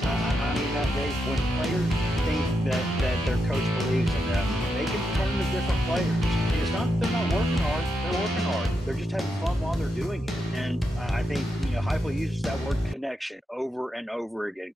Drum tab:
HH |o-o-o-o-o-o-o-o-|o-o-o-o-o-o-o-o-|o-o-o-o-o-o-o-o-|o-o-o-o-o-o-----|
SD |-o--o-------o---|-o--o-------o---|-o--o-------o---|-o--o-------oooo|
BD |o-o---o---o---o-|o-----o-o-----o-|o-----o---o---o-|o-----o-o-------|

HH |o-o-o-o-o-o-o-o-|o-o-o-o-o-o-o-o-|
SD |----o-------o---|----o-------o---|
BD |o-----o-o-------|o-o---o-o-----o-|